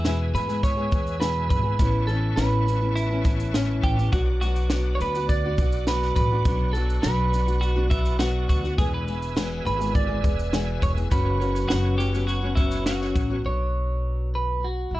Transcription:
Already playing: E2 E4 B4 E5 G#5 E6
0.04 E2 B2 E3 G#3 B3 G#4, snare, shaker
0.34 G#2 E3 G#3 B3 G#4 B4, shaker
0.48 E3 G#3 B3 G#4, shaker
0.63 C#5, kick, shaker
0.77 E3 G#3 B3 G#4
0.91 E2 E3 G#3 B3 G#4, kick, shaker
1.07 shaker
1.20 E2 B2 E3 G#3 B3 G#4 B4, snare, shaker
1.49 G#1 B4, kick, shaker
1.63 E3 G#3 B3 G#4
1.79 A1 A2 E3 B3 C#4 E4 A5 C#6, kick, shaker
2.07 E3 B3 C#4 E4 A4, shaker
2.36 A1 A2 E3 B3 C#4 E4 B4, snare, shaker
2.67 E3 B3 C#4 E4, shaker
2.81 B3 C#4 E4
2.96 E4, shaker
3.11 B3 C#4 E4
3.25 E3 B3 C#4 E4, kick, shaker
3.40 shaker
3.54 A2 E3 B3 C#4 E4, snare, shaker
3.83 A1 G4, kick, shaker
3.98 B3 C#4 E4, shaker
4.12 B1 B2 F#3 B3 D4 F#4 D5 F#5 D6, kick, shaker
4.41 F#3 B3 D4 F#4, shaker
4.56 shaker
4.70 B2 F#3 B3 D4 F#4, snare, shaker
4.95 C#5
5.00 D2 F#3 B3 D4 F#4 B4, shaker
5.15 D4 F#4, shaker
5.19 B3
5.29 D5, kick, shaker
5.46 B3 D4 F#4
5.58 B1 F#3 B3 D4, kick, shaker
5.62 F#4
5.72 shaker
5.87 B2 F#3 B3 D4 F#4 B4, snare, shaker
6.02 snare
6.16 A1 B4, kick, shaker
6.32 B3 D4 F#4
6.44 B1 B2 F#3 B3 D4 F#4 C#6, kick, shaker
6.73 F#3 B3 D4 A4, shaker
6.78 F#4
6.90 shaker
7.02 B1 B2 F#3 B3 D4 B4, snare, shaker
7.07 F#4
7.33 F#3 B3 D4 F#4, shaker
7.47 B3 D4 F#4, shaker
7.61 F#4, shaker
7.76 B3 D4 F#4
7.89 F#3 B3 D4 E4 F#4, kick, shaker
8.05 shaker
8.19 B2 F#3 B3 D4 F#4, snare, shaker
8.49 D2 F#4, kick, shaker
8.64 B3 D4 F#4, shaker
8.77 E1 E2 B2 E3 G#3 B3 G#4 B4 E5 G#5 E6, kick, shaker
8.94 B4
9.06 E3 G#3 B3 G#4, shaker
9.22 shaker
9.35 E2 B2 E3 G#3 B3 G#4, snare, shaker
9.65 G#1 E3 G#3 B3 G#4 B4, shaker
9.79 E3 G#3 B3 G#4, shaker
9.95 D5, kick, shaker
10.08 E3 G#3 B3 G#4
10.22 E1 E3 G#3 B3 G#4, kick, shaker
10.39 shaker
10.52 E2 B2 E3 G#3 B3 G#4, snare, shaker
10.82 E1 C#5, kick, shaker
10.96 E3 G#3 B3 G#4, shaker
11.10 F#1 F#2 C#3 F#3 B3 C#4 F#4 B4 C#5 F#5 C#6, kick, shaker
11.40 F#3 B3 C#4 F#4, shaker
11.56 shaker
11.69 F#1 F#2 C#3 F#3 B3 C#4 F#4, snare, shaker
11.98 F#3 B3 C#4 F#4 G4, shaker
12.13 F#3 B3 C#4 F#4, shaker
12.27 F#4, shaker
12.42 F#3 B3 C#4 F#4
12.55 F#3 B3 C#4 E4, kick, shaker
12.59 F#4
12.71 shaker
12.86 F#2 C#3 F#3 B3 C#4 F#4, snare, shaker
13.02 snare
13.16 A1, kick, shaker
13.30 F#3 B3 C#4 F#4
13.43 B1 B2 F#3 B3 D4 F#4 C#5
14.35 B4
14.61 B2 F#3 F#4
14.91 B1 E4

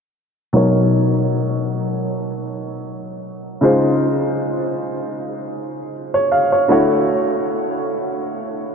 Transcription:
0.53 B2 F#3 D#4 A#4 C#5
3.61 C#3 G#3 D#4 F4 C5
6.14 C#5
6.32 F5
6.52 C#5
6.68 D3 A3 E4 F#4 C#5

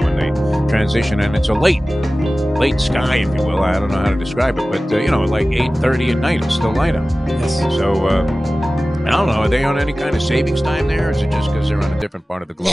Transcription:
Already playing: D#4
0.00 C#2 C#3 F3 C4 D#4 F4 G#4, kick, high bongo, shaker
0.05 C5
0.21 high bongo, low conga
0.36 low conga, shaker
0.53 high conga, low woodblock, shaker
0.69 D#4, shaker
1.02 cross-stick, high bongo, shaker
1.21 low conga, shaker
1.36 C#2 C5, kick, high conga, shaker
1.54 high bongo, low woodblock
1.70 kick, shaker
1.87 D#4 F4 G#4 C5, shaker
2.03 C4, cross-stick, shaker
2.19 D#4 F4, high conga
2.24 G#4 C5
2.37 shaker
2.55 low woodblock, shaker
2.71 C#2 D#4, kick, high bongo, shaker
2.90 high bongo, low conga
3.04 low conga, shaker
3.23 high conga, shaker
3.38 C5, shaker
3.57 low woodblock
3.73 high bongo, shaker
3.90 low conga, shaker
4.06 C4, kick, high conga, shaker
4.40 kick, shaker
4.56 D#4 F4 G#4 C5, low woodblock, shaker
4.73 D#4, cross-stick, shaker
4.90 D#4 F4 G#4 C5, high conga
5.07 C#2, shaker
5.27 shaker
5.40 D#2 G3 F4 G4 C5, kick, high bongo, shaker
5.60 high bongo, low conga, low woodblock
5.75 low conga, shaker
5.93 high conga, shaker
6.08 A#3, shaker
6.42 cross-stick, high bongo, shaker
6.61 low conga, low woodblock, shaker
6.75 D#2 C#4, kick, high conga, shaker
6.94 high bongo
7.09 kick, shaker
7.26 C#4 F4 G4 C5, shaker
7.43 G4, cross-stick, shaker
7.59 C#4 F4, high conga, low woodblock
7.63 G4 C5
7.77 shaker
7.95 shaker
8.10 D#2 A#3, kick, high bongo, shaker
8.28 high bongo, low conga
8.44 low conga, shaker
8.62 high conga, low woodblock, shaker
8.78 C#4, shaker
9.11 high bongo, shaker
9.30 low conga, shaker
9.45 G4, kick, high conga, shaker
9.63 low woodblock
9.79 kick, shaker
9.96 C#4 F4 G4 C5, shaker
10.12 D#2 F4, cross-stick, shaker
10.29 C#4 F4 G4 C5, high conga
10.46 C#2, shaker
10.65 low woodblock, shaker
10.79 C#2 F3 D#4 G#4, kick, high bongo, shaker
10.99 high bongo, low conga
11.13 low conga, shaker
11.32 high conga, low woodblock, shaker
11.47 C5, shaker
11.81 cross-stick, high bongo, shaker

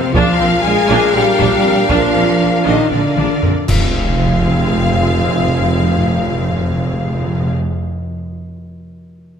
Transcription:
Already playing: G#2 C3 C4 C5 F5
0.14 A#1 A#2 F3 D4 F4 A#4 F5, taiko
0.39 A#1 C4
0.64 A#1 G#3 D4 G#4 G#5
0.89 A#1 D4
1.14 A#1 G3 C4 G4 G5
1.40 A#1 D4, taiko
1.64 A#1 C4
1.89 A#1 F3 D4 F4 F5, taiko
2.15 A#1 C4
2.41 A#1 D4
2.65 A#1 D#3 D4 D#4 D#5
2.91 A#1 D3 C4 D4 D5, taiko low-mid
3.17 A#1 D4, taiko mid
3.43 A#1 C4, taiko low
3.67 F1 F2 G#2 F3 C4 F4 G#4 F5, concert bass drum, taiko low, crash, impact
3.75 F2
3.82 F2
3.90 F2
3.97 F2
4.05 F2
4.12 F2
4.19 F2
4.27 F2
4.34 F2
4.40 F2
4.48 F2
4.55 F2
4.63 F2
4.69 F2
4.76 F2
4.83 F2
4.90 F2
4.97 F2
5.04 F2
5.12 F2
5.19 F2
5.26 F2
5.33 F2
5.40 F2
5.48 F2
5.55 F2
5.61 F2
5.69 F2
5.76 F2
5.84 F2
5.91 F2
5.97 F2
6.05 F2
6.12 F2
6.20 F2
6.27 F2
6.35 F2
6.42 F2
6.49 F2
6.56 F2
6.63 F2
6.70 F2
6.77 F2
6.85 F2
6.92 F2
6.99 F2
7.06 F2
7.13 F2
7.20 F2
7.27 F2
7.34 F2
7.41 F2
7.49 F2

